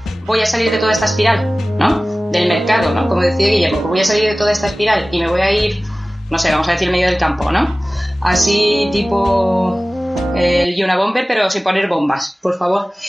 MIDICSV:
0, 0, Header, 1, 5, 480
1, 0, Start_track
1, 0, Key_signature, -4, "minor"
1, 0, Tempo, 920245
1, 31, Time_signature, 4, 2, 24, 8
1, 5555, End_track
2, 0, Start_track
2, 0, Title_t, "Grand piano"
2, 0, Program_c, 0, 0
2, 0, Control_c, 0, 64, 127
2, 37, Control_c, 0, 64, 0
2, 121, Control_c, 0, 64, 127
2, 342, Note_on_c, 0, 58, 51
2, 343, Note_on_c, 0, 63, 43
2, 347, Note_on_c, 0, 72, 49
2, 349, Note_on_c, 0, 68, 43
2, 489, Note_off_c, 0, 58, 0
2, 490, Note_off_c, 0, 63, 0
2, 492, Note_off_c, 0, 72, 0
2, 493, Note_off_c, 0, 68, 0
2, 1302, Note_on_c, 0, 58, 48
2, 1303, Note_on_c, 0, 63, 41
2, 1304, Note_on_c, 0, 68, 49
2, 1307, Note_on_c, 0, 72, 49
2, 1913, Note_off_c, 0, 58, 0
2, 1913, Note_off_c, 0, 63, 0
2, 1914, Note_off_c, 0, 68, 0
2, 1915, Note_off_c, 0, 72, 0
2, 1935, Note_on_c, 0, 56, 39
2, 1940, Note_on_c, 0, 61, 42
2, 1944, Note_on_c, 0, 66, 36
2, 1945, Note_on_c, 0, 70, 45
2, 1955, Control_c, 0, 64, 0
2, 2055, Control_c, 0, 64, 127
2, 2678, Note_off_c, 0, 56, 0
2, 2681, Note_off_c, 0, 61, 0
2, 2683, Note_off_c, 0, 66, 0
2, 2683, Note_off_c, 0, 70, 0
2, 2914, Control_c, 0, 64, 0
2, 3976, Control_c, 0, 64, 127
2, 4339, Note_on_c, 0, 53, 40
2, 4343, Note_on_c, 0, 58, 39
2, 4346, Note_on_c, 0, 63, 37
2, 4351, Note_on_c, 0, 67, 45
2, 4632, Note_off_c, 0, 53, 0
2, 4634, Note_off_c, 0, 58, 0
2, 4635, Note_off_c, 0, 63, 0
2, 4638, Note_off_c, 0, 67, 0
2, 5295, Note_on_c, 0, 53, 48
2, 5296, Note_on_c, 0, 58, 44
2, 5299, Note_on_c, 0, 63, 42
2, 5300, Note_on_c, 0, 65, 51
2, 5555, Note_off_c, 0, 53, 0
2, 5555, Note_off_c, 0, 58, 0
2, 5555, Note_off_c, 0, 63, 0
2, 5555, Note_off_c, 0, 65, 0
2, 5555, End_track
3, 0, Start_track
3, 0, Title_t, "Trombone"
3, 0, Program_c, 1, 57
3, 704, Note_on_c, 1, 60, 59
3, 861, Note_on_c, 1, 56, 58
3, 869, Note_off_c, 1, 60, 0
3, 1348, Note_on_c, 1, 58, 68
3, 1355, Note_off_c, 1, 56, 0
3, 1659, Note_on_c, 1, 60, 66
3, 1667, Note_off_c, 1, 58, 0
3, 1911, Note_off_c, 1, 60, 0
3, 4535, Note_on_c, 1, 61, 73
3, 4690, Note_on_c, 1, 58, 72
3, 4698, Note_off_c, 1, 61, 0
3, 5178, Note_on_c, 1, 60, 63
3, 5186, Note_off_c, 1, 58, 0
3, 5495, Note_on_c, 1, 61, 73
3, 5503, Note_off_c, 1, 60, 0
3, 5555, Note_off_c, 1, 61, 0
3, 5555, End_track
4, 0, Start_track
4, 0, Title_t, "Upright bass"
4, 0, Program_c, 2, 32
4, 35, Note_on_c, 2, 41, 63
4, 498, Note_off_c, 2, 41, 0
4, 510, Note_on_c, 2, 43, 66
4, 975, Note_off_c, 2, 43, 0
4, 992, Note_on_c, 2, 44, 65
4, 1456, Note_off_c, 2, 44, 0
4, 1471, Note_on_c, 2, 41, 70
4, 1935, Note_off_c, 2, 41, 0
4, 1950, Note_on_c, 2, 39, 63
4, 2414, Note_off_c, 2, 39, 0
4, 2435, Note_on_c, 2, 37, 71
4, 2897, Note_off_c, 2, 37, 0
4, 2916, Note_on_c, 2, 32, 79
4, 3377, Note_off_c, 2, 32, 0
4, 3396, Note_on_c, 2, 36, 66
4, 3857, Note_off_c, 2, 36, 0
4, 3870, Note_on_c, 2, 37, 75
4, 4334, Note_off_c, 2, 37, 0
4, 4351, Note_on_c, 2, 39, 82
4, 4814, Note_off_c, 2, 39, 0
4, 4829, Note_on_c, 2, 41, 69
4, 5293, Note_off_c, 2, 41, 0
4, 5305, Note_on_c, 2, 36, 69
4, 5555, Note_off_c, 2, 36, 0
4, 5555, End_track
5, 0, Start_track
5, 0, Title_t, "Drums"
5, 30, Note_on_c, 9, 25, 43
5, 30, Note_on_c, 9, 38, 42
5, 82, Note_off_c, 9, 38, 0
5, 346, Note_on_c, 9, 38, 34
5, 398, Note_off_c, 9, 38, 0
5, 502, Note_on_c, 9, 38, 39
5, 502, Note_on_c, 9, 44, 39
5, 554, Note_off_c, 9, 38, 0
5, 554, Note_off_c, 9, 44, 0
5, 825, Note_on_c, 9, 38, 27
5, 877, Note_off_c, 9, 38, 0
5, 982, Note_off_c, 9, 25, 0
5, 982, Note_on_c, 9, 25, 45
5, 982, Note_on_c, 9, 38, 35
5, 1034, Note_off_c, 9, 38, 0
5, 1467, Note_on_c, 9, 38, 43
5, 1467, Note_on_c, 9, 44, 49
5, 1519, Note_off_c, 9, 38, 0
5, 1519, Note_off_c, 9, 44, 0
5, 1788, Note_on_c, 9, 38, 33
5, 1840, Note_off_c, 9, 38, 0
5, 1944, Note_off_c, 9, 25, 0
5, 1944, Note_on_c, 9, 25, 39
5, 1944, Note_on_c, 9, 38, 43
5, 1997, Note_off_c, 9, 38, 0
5, 2428, Note_on_c, 9, 38, 42
5, 2428, Note_on_c, 9, 44, 38
5, 2480, Note_off_c, 9, 38, 0
5, 2480, Note_off_c, 9, 44, 0
5, 2748, Note_on_c, 9, 38, 31
5, 2800, Note_off_c, 9, 38, 0
5, 2904, Note_off_c, 9, 25, 0
5, 2904, Note_on_c, 9, 25, 41
5, 2904, Note_on_c, 9, 38, 36
5, 2956, Note_off_c, 9, 38, 0
5, 3385, Note_on_c, 9, 38, 54
5, 3385, Note_on_c, 9, 44, 46
5, 3437, Note_off_c, 9, 38, 0
5, 3437, Note_off_c, 9, 44, 0
5, 3864, Note_off_c, 9, 25, 0
5, 3864, Note_on_c, 9, 25, 39
5, 3864, Note_on_c, 9, 38, 36
5, 3916, Note_off_c, 9, 38, 0
5, 4341, Note_on_c, 9, 38, 47
5, 4341, Note_on_c, 9, 44, 39
5, 4393, Note_off_c, 9, 38, 0
5, 4393, Note_off_c, 9, 44, 0
5, 4663, Note_on_c, 9, 36, 41
5, 4663, Note_on_c, 9, 38, 31
5, 4715, Note_off_c, 9, 36, 0
5, 4715, Note_off_c, 9, 38, 0
5, 4823, Note_off_c, 9, 25, 0
5, 4823, Note_on_c, 9, 25, 34
5, 4823, Note_on_c, 9, 38, 35
5, 4875, Note_off_c, 9, 38, 0
5, 5302, Note_on_c, 9, 38, 44
5, 5302, Note_on_c, 9, 44, 53
5, 5354, Note_off_c, 9, 38, 0
5, 5354, Note_off_c, 9, 44, 0
5, 5555, Note_off_c, 9, 25, 0
5, 5555, End_track
0, 0, End_of_file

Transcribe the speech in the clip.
voy a salir de toda esta espiral, ¿no? Del mercado, ¿no? Como decía Guillermo, pues voy a salir de toda esta espiral y me voy a ir, no sé, vamos a decir medio del campo, ¿no? Así tipo el Yuna Bomber, pero sin poner bombas, por favor.